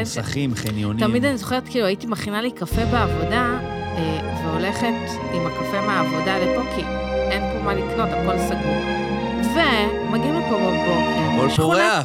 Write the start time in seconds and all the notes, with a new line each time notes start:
Already playing: C#3 F3 A#3 F4
0.08 D#2 D#3 G3 A#4 G5
0.54 G3
0.97 A#3
1.41 D#4
1.84 G4
2.28 A#3
2.71 F2 F3 G#3 F4 G#4 C5 F5, concert bass drum, crash
2.98 G#3
3.26 F4
3.52 G#3 G#4 C5 G#5
3.80 F4
3.95 A#4
4.08 F5
4.35 A#3 G#4 C#5 G#5 A#5
4.63 G#4
4.77 C#5
4.90 F4
5.18 C2 C3 G3 C4 D#4 C5 D#5 C6
5.46 C4
5.73 G3
6.00 D#4
6.27 C5
6.54 G4
6.80 G3 C5 D#5 G5
7.07 C5
7.35 D#4
7.61 C#2 C#3 F3 A#4 F5
7.66 A#3 F4
7.89 C#4
8.03 C#5
8.16 F3
8.42 G#3 F4 C5 G#5
8.69 A#4
8.96 F4
9.22 A#3 A#4 C#5 F5 A#5
9.49 A#4
9.63 G#4
9.76 F4
10.01 D#2 D#3 A#3 G4 D#5 A#5
10.29 G3
10.43 A#4
10.55 D#4
10.82 G4 D#5
11.09 D#4
11.21 C#5
11.34 D#5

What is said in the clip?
מוסכים, חניונים. תמיד אני זוכרת, כאילו, הייתי מכינה לי קפה בעבודה, אה, והולכת עם הקפה מהעבודה לפה, כי אין פה מה לקנות, הכל סגור. ומגיעים לפה בבוקר, הכל שכונה פורח.